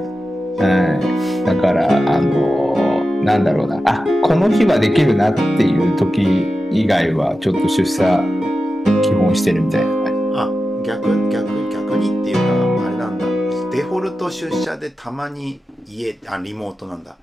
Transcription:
steel-string acoustic guitar
Already playing: F#3 B3 D#4 B4
0.58 F#3 B3 D#4 B4
1.01 F#3 B3 D#4 B4
1.45 F#3 B3 D#4 B4
1.89 C#3 G#3 C#4 F4 G#4
2.32 C#4 F4 G#4
2.75 G#3 C#4 F4 G#4
4.06 C#4 F4 G#4
4.49 G#3 C#4 F4 G#4
4.93 C#4 F4 G#4
5.37 D#3 F#3 C#4 D#4 A#4
5.80 C#4 D#4 A#4
6.23 F#3 C#4 D#4 A#4
7.54 C#4 D#4 A#4
7.98 F#3 C#4 D#4 A#4
8.42 C#4 D#4 A#4
8.85 G#2 D#3 G#3 C4 D#4 C5
9.28 G#3 C4 D#4 C5
9.72 G#3 C4 D#4 C5
11.03 G#3 C4 D#4 C5
11.46 G#3 C4 D#4 C5
11.89 G#3 C4 D#4 C5
12.33 B2 D#3 F#3 B3 D#4 B4
12.77 F#3 B3 D#4 B4
13.20 F#3 B3 D#4 B4
14.51 F#3 B3 D#4 B4

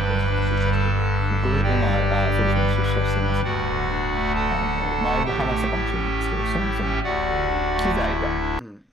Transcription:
pipe organ
Already playing: G1 G2 B4 G5 B5
0.04 G3
0.27 D4
0.49 G3
0.72 A4 A5
0.95 D3
1.19 D4
1.41 G3
1.63 D3 G4 D5 G5
1.86 G3
2.10 D4
2.32 G3
2.54 B4 G5 B5
2.77 D3
2.99 D4
3.21 G3
3.44 D1 D2 F#4 D5 F#5
3.67 D3
3.89 D4
4.13 A3
4.35 A4 F#5 A5
4.58 D3
4.80 D4
5.03 A3
5.25 A1 A2 G4 E5 G5
5.48 A3
5.71 E4
5.92 C#4
6.37 A3
6.59 E4
6.82 C#4
7.03 D1 D2 F#4 D5 F#5
7.26 D3
7.49 D4
7.71 A3
7.94 E4 E5
8.17 D3
8.39 D4

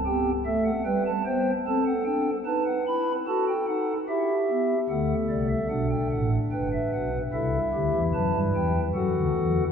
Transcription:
pipe organ
0.06 B3 G4 G5
0.46 A3 A4 E5
0.65 F#5
0.85 G3 B4 G5
1.06 A5
1.26 B3 C5 G5
1.67 C4 A4 A5
1.86 F#5
2.05 D4 G5
2.45 D#4 B4 A5
2.66 F#5
2.87 E4 B5
3.27 F#4 A4 A5
3.49 G5
3.68 D#4 F#5
4.09 E4 G4 E5
4.50 B3
4.89 D2 D3 A3 A4 F#5
5.29 C2 C3 D5
5.49 E5
5.69 B1 B2 D4 F#5
5.91 G5
6.11 A1 A2 F#5
6.52 G1 G2 B4 G5
6.73 E5
6.93 B1 B2 F#5
7.33 C2 C3 E4 A4 E5
7.74 D2 D3 G4
7.94 E2 E3
8.14 F#2 F#3 B4 A5
8.34 G2 G3
8.55 E2 E3 G5
8.94 F#2 F#3 F#4 A4 F#5
9.15 D2 D3
9.36 E2 E3

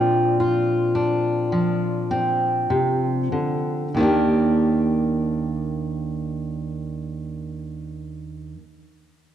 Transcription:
steel-string acoustic guitar
Already playing: A#2 F3 C4 D4 F4
0.40 F4
0.95 D4
1.52 F3
2.11 C4
2.70 C3
3.32 D3
3.94 D#2 D#3 A#3
4.00 D4 G4

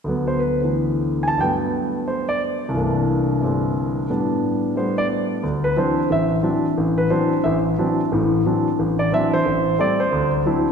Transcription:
grand piano
0.04 D2 D3 F#3
0.09 B3
0.28 C5
0.39 B4
0.61 D3 E3 A3
1.23 G#5
1.28 A5
1.38 G2 F#3 A3 G5
1.42 B3
2.08 C5
2.29 D5
2.69 C2 G2
2.74 E3 A3 A#3
2.80 D4
3.41 G2 D3 G3 A3 C4
4.09 A2 G3 B3 D4
4.75 G3 A3 B3 C5
4.98 D5
5.43 D2
5.64 B4
5.76 E3 F#3 C4 D4 C5
6.10 A1 E5
6.43 E3 F#3 C4 D4
6.77 A1
6.98 B4
7.10 E3 F#3 C4 D4 C5
7.44 A1 E5
7.79 E3 F#3 C4 D4
8.12 A1 A2
8.45 E3 F#3 C4 D4
8.79 A1
8.99 D5
9.12 E3 F#3 C4 D4 E5
9.33 C5
9.46 A1
9.79 G3 A3 C4 D5
10.00 C5
10.12 D2
10.46 F#3 C4 D4 E4

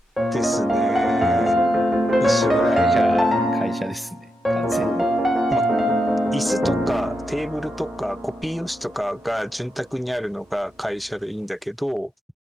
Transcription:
grand piano
0.16 A#2 C#5
0.35 A#3 C#4 F4
0.43 D#5
0.53 A#3 C#4 F4
0.70 A#3 C#4 F4 F5
0.89 A#3 C#4 F4
0.95 F#5
1.03 A#3 C#4 F4
1.21 F2 F5
1.37 A3 C4 F4
1.46 F5
1.56 A3 C4 F4
1.74 A3 C4 F4
1.92 A3 C4 F4
2.09 A3 C4 F4
2.13 C5
2.24 A#2 C#5
2.42 A#3 C#4 F4
2.50 D#5
2.59 A#3 C#4 F4
2.76 F2 F5
2.94 A3 C4 F4
3.12 A3 C4 F4
3.18 A5
3.31 A#2 C#4 F4 A#5
4.45 A#2 C#5
4.63 A#3 C#4 F4
4.72 D#5
4.82 A#3 C#4 F4
5.00 A#3 C#4 F4 F5
5.18 A#3 C#4 F4
5.25 F#5
5.35 A#3 C#4 F4
5.52 A#2 F5
5.69 A3 C4 D#4
5.79 F5
5.88 A3 C4 D#4
6.07 A3 C4 D#4
6.25 A3 C4 D#4
6.45 A3 C4 D#4
6.50 C5
6.62 A#1 F2 F3 A#3 C#4 F4 A#4

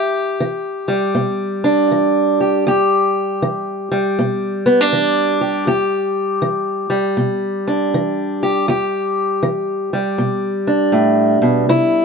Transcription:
steel-string acoustic guitar
Already playing: E2 G4
0.40 E3
0.88 G3
1.15 B2
1.64 D4
1.91 E3
2.41 G4
2.67 E2 G4
3.42 E3
3.92 G3
4.19 B2
4.66 B3
4.81 D4
4.93 E3
5.41 G4
5.67 E2 G4
6.42 E3
6.90 G3
7.17 B2
7.67 D4
7.94 E3
8.43 G4
8.68 E2 G4
9.43 E3
9.93 G3
10.18 B2
10.67 D4
10.92 A2
11.42 B2
11.69 C3 E4

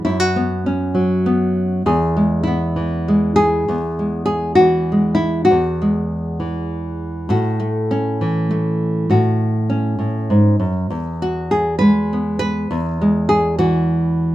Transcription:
nylon-string guitar
Already playing: B3
0.05 F#2 E4
0.20 F#4
0.36 B3
0.66 C#4
0.95 F#3
1.26 B3
1.86 E2 G#4
2.17 G#3
2.43 B3 E4
2.76 E3
3.08 G#3
3.36 G#4
3.68 E2 B3
3.99 G#3
4.26 G#4
4.55 F#4
4.60 E3
4.92 G#3
5.15 E4
5.45 F#4
5.51 E2
5.82 G#3
6.40 E3
7.29 A2 F#4
7.60 A3
7.91 C#4
8.21 E3
8.51 A3
9.10 A2 F#4
9.70 C#4
9.99 A2
10.30 G#2
10.60 F#2
10.90 E2
11.22 F#4
11.51 G#4
11.79 G#3 B4
12.13 B3
12.39 B4
12.71 E2
13.01 G#3
13.29 G#4
13.59 E3 F#4

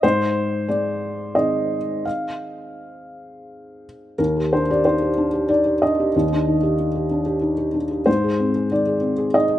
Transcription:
felt piano
0.03 G#2 C5
0.69 G#3 D5
1.35 D#3 C4 G#4 D#5
2.05 F5
4.18 D#2 A#4
4.36 G4
4.53 D4 C5
4.70 G4 D5
4.85 D#3 C5
5.02 G4
5.17 D4
5.33 G4
5.49 D#4 D5
5.66 G4
5.82 D4 D#5
6.00 G4
6.16 D#2
6.33 D4
6.48 D#3
6.63 G4
6.79 D#3
6.95 G4
7.11 D4
7.26 G4
7.41 D#4
7.58 G4
7.74 D4
7.91 G4
8.06 G#2 C5
8.24 G#4
8.40 C4
8.55 G#4
8.71 D#3 D5
8.87 G#4
9.01 C4
9.18 G#4
9.34 D#4 D#5
9.49 G#4

